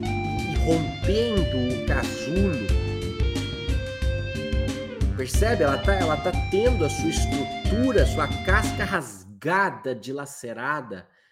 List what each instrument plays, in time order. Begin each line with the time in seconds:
Already playing: tine electric piano A3 A#3 D4 F4
0.03 fretless electric bass G1, lead electric guitar G5, flute G5, hi-hat pedal, ride
0.23 snare
0.36 hi-hat pedal, ride, low conga
0.55 fretless electric bass G1, lead electric guitar F5, flute F5, kick, ride
0.71 snare, hi-hat pedal, ride
0.88 high conga
1.02 fretless electric bass G1, lead electric guitar D5, flute D5, kick, hi-hat pedal, ride, low conga
1.22 ride
1.37 fretless electric bass G1, kick, hi-hat pedal, ride, low conga
1.70 tine electric piano A3 A#3 D4 F4, hi-hat pedal, ride, high conga
1.87 fretless electric bass G1, lead electric guitar C5, flute C5, kick, ride
2.03 snare, hi-hat pedal, ride
2.21 muted fretless electric bass stroke, snare
2.36 fretless electric bass G2, flute C5, lead electric guitar C5, kick, hi-hat pedal, ride, low conga
2.53 snare, ride
2.69 fretless electric bass G1, tine electric piano G3 A#3 D4 F4, flute A4, lead electric guitar A4, kick, hi-hat pedal, ride
2.86 snare
3.01 hi-hat pedal, ride, low conga
3.20 fretless electric bass G1, flute A#4, lead electric guitar A#4, kick
3.35 snare, hi-hat pedal, ride
3.53 high conga
3.67 fretless electric bass G1, flute C5, lead electric guitar C5, kick, hi-hat pedal, ride, low conga
3.86 snare, ride
4.02 fretless electric bass G1, kick, hi-hat pedal, ride
4.18 high conga
4.34 tine electric piano A3 A#3 D4 G4, muted fretless electric bass stroke, hi-hat pedal, ride, high conga
4.52 fretless electric bass G1, kick, ride
4.68 snare, hi-hat pedal, ride
4.86 muted fretless electric bass stroke
5.00 fretless electric bass G2, kick, hi-hat pedal, ride, low conga
5.19 ride
5.34 fretless electric bass G1, tine electric piano A3 C4 D#4 G4, flute D#5, lead electric guitar D#5, kick, hi-hat pedal, ride
5.52 snare
5.67 flute D5, lead electric guitar D5, hi-hat pedal, ride, low conga
5.83 fretless electric bass G1, lead electric guitar F5, flute F5, kick, ride
6.00 snare, hi-hat pedal, ride
6.18 high conga
6.33 fretless electric bass G1, flute G5, lead electric guitar G5, kick, hi-hat pedal, ride, low conga
6.52 snare, ride
6.66 fretless electric bass G1, flute G5, lead electric guitar G5, kick, hi-hat pedal, ride, low conga
6.99 tine electric piano A3 C4 D#4 G4, muted fretless electric bass stroke, hi-hat pedal, ride, high conga
7.16 fretless electric bass G1, flute F5, lead electric guitar F5, kick, ride
7.32 snare, hi-hat pedal, ride
7.50 muted fretless electric bass stroke, snare
7.64 fretless electric bass G2, flute D#5, lead electric guitar D#5, kick, hi-hat pedal, ride, low conga
7.84 snare, ride
7.98 fretless electric bass G1, tine electric piano A3 C4 D#4 G4, flute F5, lead electric guitar F5, kick, hi-hat pedal, ride
8.16 snare
8.30 hi-hat pedal, ride, low conga
8.49 fretless electric bass G1, kick
8.64 snare, hi-hat pedal, ride
8.81 high conga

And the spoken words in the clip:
e, e rompendo o casulo Percebe? Ela está ela tá tendo a sua estrutura, sua casca rasgada, dilacerada.